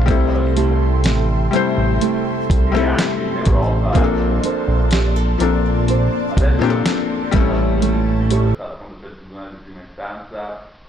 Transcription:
Already playing: felt piano F3 C4 C5 F5, nylon-string guitar C4 F4 A4, ambient pad A4 C6
0.06 analog synth bass C2, nylon-string guitar C3, felt piano G3 A3 C4 E4, ambient pad E5 G5, kick, closed hi-hat
0.10 felt piano A4
0.56 nylon-string guitar A3 E4 G4, closed hi-hat
1.04 analog synth bass A1, nylon-string guitar E4, snare, closed hi-hat
1.51 felt piano G3 A3 C4 E4, nylon-string guitar A3, closed hi-hat
1.56 felt piano C5
1.77 analog synth bass A1
2.01 nylon-string guitar A3 E4 G4, ambient pad A5, closed hi-hat
2.50 analog synth bass C2, kick, closed hi-hat
2.72 felt piano G3 A3 C4 E4, cross-stick
2.76 felt piano A4
2.99 snare, closed hi-hat
3.45 analog synth bass A1, nylon-string guitar G4, kick, closed hi-hat
3.93 analog synth bass A#1, felt piano F3 A#3 C4 D4, ambient pad A#3 D5, nylon-string guitar A#3, kick, closed hi-hat
3.97 felt piano G#4
4.04 felt piano A4
4.43 nylon-string guitar D4 A4 C5, closed hi-hat
4.68 analog synth bass A#1
4.91 nylon-string guitar G4, snare, closed hi-hat
5.16 nylon-string guitar A4
5.38 analog synth bass A#1, felt piano F3 A#3 C4 D4, nylon-string guitar D4, closed hi-hat
5.43 felt piano A4
5.88 nylon-string guitar D4 A4 C5, closed hi-hat
6.37 analog synth bass C2, kick, closed hi-hat
6.59 analog synth bass A#2, felt piano F3 A#3 C4 D4, cross-stick
6.63 felt piano G4
6.70 felt piano A4
6.86 snare, closed hi-hat
7.31 analog synth bass A1, felt piano G3 A3 C4 E4, nylon-string guitar A3, ambient pad G4 E5 C#6, kick, closed hi-hat
7.36 felt piano A4
7.40 felt piano C#4
7.82 nylon-string guitar A3, closed hi-hat
8.31 nylon-string guitar E4 G4 C#5, closed hi-hat

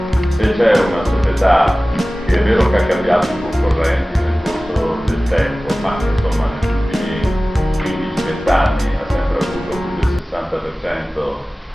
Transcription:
Already playing: upright piano F#3 A#3 C#4
0.13 sub bass C#2, upright piano F3, kick, closed hi-hat
0.31 closed hi-hat
0.43 upright piano G#3, kick, closed hi-hat
0.74 upright piano A#3, snare, closed hi-hat
1.05 sub bass A#1, upright piano C#4, closed hi-hat
1.24 kick
1.37 closed hi-hat
1.66 sub bass A#1, upright piano C#4, kick, closed hi-hat
1.99 upright piano A#3, snare, closed hi-hat
2.29 sub bass B1, upright piano G#3, kick, closed hi-hat
2.60 sub bass C2, upright piano F#3, kick, closed hi-hat
2.79 closed hi-hat
2.91 upright piano A3, closed hi-hat
3.22 upright piano D#4, snare, closed hi-hat
3.53 sub bass C2, upright piano F4, closed hi-hat
3.71 kick
3.84 closed hi-hat
4.15 sub bass D#2, upright piano F4, kick, closed hi-hat
4.46 upright piano D#4, snare, closed hi-hat
4.76 upright piano A3, kick, closed hi-hat
5.07 sub bass A#1, upright piano A#2, kick, closed hi-hat
5.26 closed hi-hat
5.38 upright piano C#3, kick, closed hi-hat
5.69 upright piano G#3, snare, closed hi-hat
6.00 sub bass G#1, upright piano A#3, closed hi-hat
6.18 kick
6.32 closed hi-hat
6.62 sub bass G#1, upright piano A#3, kick, closed hi-hat
6.93 upright piano G#3, snare, closed hi-hat
7.24 sub bass D#1, upright piano F#3, kick, closed hi-hat
7.55 sub bass D#1, upright piano D#3, kick, closed hi-hat
7.74 closed hi-hat
7.85 upright piano F#3, closed hi-hat
8.17 upright piano A#3, snare, closed hi-hat
8.47 sub bass F#1, upright piano C#4, closed hi-hat
8.66 kick
8.79 closed hi-hat
9.10 sub bass F1, upright piano C#4, kick, closed hi-hat
9.40 upright piano A#3, snare, closed hi-hat
9.71 upright piano F#3, closed hi-hat
10.03 sub bass C#2, upright piano F3, kick, closed hi-hat

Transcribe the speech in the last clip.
Se c'è una società che è vero che ha cambiato i concorrenti nel corso del tempo, ma che insomma negli ultimi 15-20 anni ha sempre avuto più del 60%